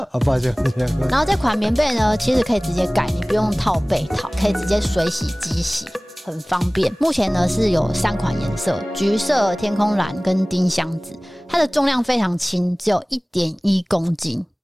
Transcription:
0.21 wobble bass D#1, analog synth pad G#4, kick, shaker
0.36 analog synth pad F5, shaker
0.42 analog synth pad C#5, open hi-hat, shaker
0.57 wobble bass A#1, tine electric piano C#4 F4 F#4 D#5, shaker
0.65 cross-stick, shaker
0.79 wobble bass G#1, open hi-hat
0.88 open hi-hat, shaker
1.01 tine electric piano C#4 F4 F#4 D#5, shaker
1.09 finger snap, shaker
1.32 kick, open hi-hat, shaker
1.47 shaker
1.53 cross-stick, shaker
1.68 kick
1.76 open hi-hat, shaker
1.90 finger snap, shaker
1.98 wobble bass D#1, kick, shaker
2.12 shaker
2.20 open hi-hat, shaker
2.34 wobble bass A#1, tine electric piano C#4 F4 F#4 D#5, shaker
2.42 cross-stick, shaker
2.56 wobble bass G#1
2.64 open hi-hat, shaker
2.78 tine electric piano C#4 F4 F#4 D#5, shaker
2.85 wobble bass D#1, shaker
3.08 kick, open hi-hat, shaker
3.22 finger snap, shaker
3.30 cross-stick, shaker
3.52 wobble bass F#1, analog synth pad F#4, open hi-hat, shaker
3.66 analog synth pad E5, shaker
3.74 wobble bass F#1, string machine A3 C#4 E4 G#4, kick, shaker
3.83 analog synth pad B4
3.89 shaker
3.96 open hi-hat, shaker
4.10 wobble bass C#2, tine electric piano E4 G#4 A4 F#5, shaker
4.19 cross-stick, shaker
4.32 wobble bass B1, open hi-hat
4.40 open hi-hat, shaker
4.54 tine electric piano E4 G#4 A4 F#5, synth bell F#6, shaker
4.63 synth bell F#6, finger snap, shaker
4.85 kick, open hi-hat, shaker
4.99 synth bell F#6, shaker
5.07 cross-stick, shaker
5.21 kick
5.29 open hi-hat, shaker
5.43 finger snap, shaker
5.51 kick, shaker
5.66 shaker
5.73 open hi-hat, shaker
5.87 finger snap, shaker
5.95 cross-stick, shaker
6.09 shaker
6.17 open hi-hat, shaker
6.31 shaker
6.39 shaker
6.53 open hi-hat
6.61 kick, open hi-hat, shaker
6.75 finger snap, shaker
6.83 cross-stick, shaker
7.05 open hi-hat, shaker
7.19 shaker
7.27 wobble bass D#1, string machine F#3 C#4 A#4 F5, tine electric piano C#4 F4 F#4 D#5, analog synth pad G#4
7.36 analog synth pad C#5
7.43 analog synth pad F5

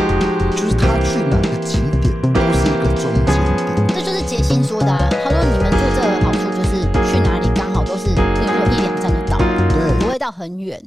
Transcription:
Already playing: grand piano F3 G#3 D#4 F#4 G4
0.09 fm bass F1, closed hi-hat
0.21 snare, closed hi-hat
0.40 fm bass F1, closed hi-hat
0.52 open hi-hat
0.71 fm bass A#1, closed hi-hat
0.82 fm bass C2, grand piano E3 A#3 C4 G4, kick, closed hi-hat
1.01 closed hi-hat
1.13 closed hi-hat
1.32 fm bass G2, kick, closed hi-hat
1.43 snare, closed hi-hat
1.62 closed hi-hat
1.74 fm bass C2, kick, snare, closed hi-hat
1.93 fm bass C2, closed hi-hat
2.05 fm bass C3, kick, closed hi-hat
2.23 fm bass C3, closed hi-hat
2.35 grand piano E3 A#3 C4 G4, kick, closed hi-hat
2.54 fm bass C2, closed hi-hat
2.66 snare, closed hi-hat
2.85 fm bass C2, closed hi-hat
2.96 open hi-hat
3.15 fm bass C2, closed hi-hat
3.27 fm bass C#2, grand piano F3 B3 C#4 G#4, closed hi-hat
3.46 closed hi-hat
3.58 closed hi-hat
3.77 fm bass G#2, closed hi-hat
3.89 snare, closed hi-hat
4.08 closed hi-hat
4.19 fm bass C#2, open hi-hat
4.38 fm bass C#2, closed hi-hat
4.50 fm bass C#3, closed hi-hat
4.69 closed hi-hat
4.80 fm bass C#3, grand piano F5 G#5, closed hi-hat
4.99 fm bass C#2, grand piano C#5 F5, closed hi-hat
5.11 grand piano B4 D#5, snare, closed hi-hat
5.30 fm bass C#2, grand piano A#4 C#5, closed hi-hat
5.42 fm bass B1, grand piano G4 A#4, open hi-hat
5.60 fm bass D#1, grand piano G#4 B4, closed hi-hat
5.72 fm bass F#1, grand piano F#3 A#3 D#4 G#4, kick, closed hi-hat, crash
5.91 closed hi-hat
6.02 grand piano F#3 A#3 D#4 G#4, closed hi-hat
6.21 fm bass A#1, kick, closed hi-hat
6.33 snare, closed hi-hat
6.52 closed hi-hat
6.64 fm bass F#1, kick, snare, closed hi-hat
6.82 fm bass F#1, closed hi-hat
6.94 fm bass F#2, grand piano F#3 A#3 D#4 G#4, kick, closed hi-hat
7.13 fm bass F#2, closed hi-hat
7.25 kick, closed hi-hat
7.44 fm bass A#1, closed hi-hat
7.56 snare, closed hi-hat
7.75 fm bass A#1, closed hi-hat
7.86 open hi-hat
8.05 fm bass F1, closed hi-hat
8.16 fm bass F#1, grand piano F#3 A#3 D#4 G#4, kick, closed hi-hat
8.36 closed hi-hat
8.47 grand piano F#3 G#3 D#4 G#4, closed hi-hat
8.54 grand piano A#3
8.66 fm bass A#1, kick, closed hi-hat
8.78 snare, closed hi-hat
8.97 closed hi-hat
9.08 fm bass F#1, kick, closed hi-hat
9.27 fm bass F#1, closed hi-hat
9.39 fm bass F#2, grand piano F#3 A#3 D#4 F4, kick, closed hi-hat
9.58 fm bass F#2, closed hi-hat
9.70 kick, closed hi-hat
9.89 fm bass A#1, closed hi-hat
10.00 snare, closed hi-hat

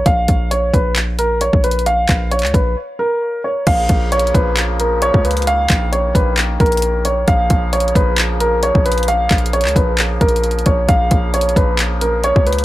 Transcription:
0.06 808-style bass A#1, grand piano F5, kick, closed hi-hat
0.28 808-style bass A#1, kick, closed hi-hat
0.51 grand piano C#5, closed hi-hat
0.74 808-style bass A#1, grand piano B4, kick, closed hi-hat
0.96 clap, closed hi-hat
1.19 grand piano A#4, closed hi-hat
1.41 grand piano C#5, closed hi-hat
1.53 808-style bass A#1, kick
1.64 grand piano B4, closed hi-hat
1.71 closed hi-hat
1.79 closed hi-hat
1.86 grand piano F5, closed hi-hat
2.09 808-style bass A#1, kick, clap, closed hi-hat
2.31 grand piano C#5, closed hi-hat
2.39 closed hi-hat
2.43 808-style bass C#2, clap, closed hi-hat
2.54 808-style bass A#1, grand piano B4, kick, closed hi-hat
2.99 grand piano A#4
3.44 grand piano C#5
3.67 808-style bass A#1, accordion C#3 F3 A#3, grand piano F5, kick, closed hi-hat, crash
3.89 808-style bass A#1, kick, closed hi-hat
4.12 grand piano C#5, closed hi-hat
4.19 closed hi-hat
4.27 closed hi-hat
4.34 808-style bass A#1, grand piano B4, kick, closed hi-hat
4.57 clap, closed hi-hat
4.80 grand piano A#4, closed hi-hat
5.02 grand piano C#5, closed hi-hat
5.14 808-style bass C#2, kick
5.25 grand piano B4, closed hi-hat
5.31 closed hi-hat
5.37 closed hi-hat
5.42 closed hi-hat
5.47 accordion D#3, grand piano F5, closed hi-hat
5.70 808-style bass A#1, kick, clap, closed hi-hat
5.92 grand piano C#5, closed hi-hat
6.15 808-style bass A#1, grand piano B4, kick, closed hi-hat
6.37 clap, closed hi-hat
6.60 808-style bass A#1, grand piano A#4, kick, closed hi-hat
6.66 closed hi-hat
6.72 closed hi-hat
6.77 closed hi-hat
6.82 closed hi-hat
7.05 grand piano C#5, closed hi-hat
7.28 808-style bass A#1, accordion C#3 F3, grand piano F5, kick, closed hi-hat
7.50 808-style bass A#1, kick, closed hi-hat
7.73 grand piano C#5, closed hi-hat
7.80 closed hi-hat
7.88 closed hi-hat
7.95 808-style bass A#1, grand piano B4, kick, closed hi-hat
8.18 clap, closed hi-hat
8.40 grand piano A#4, closed hi-hat
8.63 grand piano C#5, closed hi-hat
8.75 808-style bass A#1, kick
8.86 grand piano B4, closed hi-hat
8.92 closed hi-hat
8.98 closed hi-hat
9.03 closed hi-hat
9.08 grand piano F5, closed hi-hat
9.31 808-style bass A#1, kick, clap, closed hi-hat
9.38 closed hi-hat
9.46 closed hi-hat
9.53 grand piano C#5, closed hi-hat
9.61 closed hi-hat
9.65 808-style bass C#2, clap, closed hi-hat
9.76 808-style bass A#1, grand piano B4, kick, closed hi-hat
9.98 clap, closed hi-hat
10.21 808-style bass A#1, grand piano A#4, kick, closed hi-hat
10.29 closed hi-hat
10.36 closed hi-hat
10.44 closed hi-hat
10.51 closed hi-hat
10.59 closed hi-hat
10.66 808-style bass A#1, grand piano C#5, kick, closed hi-hat
10.89 808-style bass A#1, accordion C#3, grand piano F5, kick, closed hi-hat
11.11 808-style bass A#1, kick, closed hi-hat
11.34 grand piano C#5, closed hi-hat
11.41 closed hi-hat
11.49 closed hi-hat
11.56 808-style bass A#1, grand piano B4, kick, closed hi-hat
11.79 clap, closed hi-hat
12.01 grand piano A#4, closed hi-hat
12.24 grand piano C#5, closed hi-hat
12.36 808-style bass C#2, kick
12.47 grand piano B4, closed hi-hat
12.53 closed hi-hat
12.59 closed hi-hat

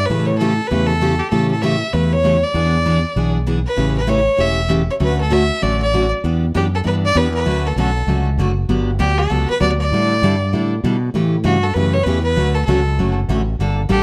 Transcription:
0.06 fretless electric bass A2, fiddle B4
0.10 steel-string acoustic guitar C#3 E3 A3 C#4 G4
0.26 fiddle C#5
0.38 steel-string acoustic guitar C#3 E3 A3 C#4 G4, fiddle A4
0.67 fretless electric bass E2, steel-string acoustic guitar C#3 E3, fiddle B4
0.71 steel-string acoustic guitar A3 C#4 G4
0.87 fiddle A4
1.01 steel-string acoustic guitar C#3 E3 A3 C#4 G4
1.19 fiddle G4
1.30 fretless electric bass A2, steel-string acoustic guitar C#3 E3 A3 C#4 G4, fiddle A4
1.51 fiddle A4
1.62 steel-string acoustic guitar C#3 E3 A3 C#4 G4, fiddle E5
1.93 fretless electric bass E2, steel-string acoustic guitar C#3 E3 A3 C#4 G4, fiddle B4
2.13 fiddle C#5
2.23 steel-string acoustic guitar C#3 E3 A3 C#4 G4
2.43 fiddle D5
2.54 fretless electric bass E2, steel-string acoustic guitar E3 B3 D4 G#4
2.85 steel-string acoustic guitar E3 B3 D4 G#4
3.16 fretless electric bass B1, steel-string acoustic guitar E3 B3 D4 G#4
3.47 steel-string acoustic guitar E3 B3 D4 G#4
3.66 fiddle B4
3.76 fretless electric bass A1, steel-string acoustic guitar C#3 E3 A3 C#4 G4
3.98 fiddle B4
4.07 steel-string acoustic guitar C#3 E3 A3 C#4 G4, fiddle C#5
4.37 fretless electric bass E1, steel-string acoustic guitar C#3 E3 A3 C#4 G4, fiddle E5
4.68 steel-string acoustic guitar C#3 E3 A3 C#4 G4
4.91 fiddle C#5
5.00 fretless electric bass D2, steel-string acoustic guitar D3 F#3 A3 C#4 F#4, fiddle B4
5.21 fiddle A4
5.30 steel-string acoustic guitar D3 F#3 A3 C#4 F#4, fiddle E5
5.61 fretless electric bass A1, steel-string acoustic guitar D3 F#3 A3 C#4 F#4, fiddle D5
5.82 fiddle D5
5.93 steel-string acoustic guitar D3 F#3 A3 C#4 F#4
6.24 fretless electric bass E2, steel-string acoustic guitar E3 B3 D4 G4
6.54 fretless electric bass F#2, steel-string acoustic guitar E3 B3 D4 G4, fiddle G4
6.75 fiddle A4
6.84 fretless electric bass G2, steel-string acoustic guitar E3 B3 D4 G4, fiddle B4
7.05 fiddle D5
7.14 fretless electric bass E2, steel-string acoustic guitar E3 B3 D4 G4, fiddle B4
7.34 fiddle B4
7.45 fretless electric bass D2, steel-string acoustic guitar D3 F#3 A3 C#4 F#4
7.66 fiddle A4
7.76 fretless electric bass B1, steel-string acoustic guitar D3 F#3 A3 C#4 F#4, fiddle A4
8.07 fretless electric bass C#2, steel-string acoustic guitar D3 F#3 A3 C#4 F#4
8.37 fretless electric bass F#1, steel-string acoustic guitar D3 F#3 A3 C#4 F#4
8.69 fretless electric bass G1, steel-string acoustic guitar D3 F#3 B3 D4 G4
8.99 fretless electric bass D2, steel-string acoustic guitar D3 F#3 B3 D4 G4, fiddle G4
9.18 fiddle A4
9.30 fretless electric bass C#2, steel-string acoustic guitar D3 F#3 B3 D4 G4
9.50 fiddle B4
9.60 fretless electric bass D2, steel-string acoustic guitar D3 F#3 B3 D4 G4, fiddle D5
9.81 fiddle D5
9.91 fretless electric bass A2, steel-string acoustic guitar D3 G3 D4 E4 A4
10.22 fretless electric bass G2, steel-string acoustic guitar D3 G3 D4 E4 A4
10.53 fretless electric bass A2, steel-string acoustic guitar D3 G3 D4 E4 A4
10.84 fretless electric bass B2, steel-string acoustic guitar D3 G3 D4 E4 A4
11.14 fretless electric bass A2, steel-string acoustic guitar C#3 E3 A3 C#4 G4
11.44 fretless electric bass G2, steel-string acoustic guitar C#3 E3 A3 C#4 G4, fiddle F#4
11.63 fiddle A4
11.74 fretless electric bass F#2, steel-string acoustic guitar C#3 E3 A3 C#4 G4, fiddle B4
11.93 fiddle C#5
12.03 fretless electric bass E2, steel-string acoustic guitar C#3 E3 A3 C#4, fiddle B4
12.07 steel-string acoustic guitar G4
12.23 fiddle B4
12.36 fretless electric bass D2, steel-string acoustic guitar D3 F#3 A3 C#4 F#4
12.54 fiddle A4
12.65 fretless electric bass C#2, steel-string acoustic guitar D3 F#3 A3 C#4 F#4, fiddle A4
12.98 fretless electric bass F#1, steel-string acoustic guitar D3 F#3 A3 C#4 F#4
13.28 fretless electric bass A1, steel-string acoustic guitar D3 F#3 A3 C#4 F#4
13.59 fretless electric bass G1, steel-string acoustic guitar D3 G3 A#3 D4 A4
13.89 fretless electric bass A1, steel-string acoustic guitar D3 G3 A#3 D4 A4, fiddle G4

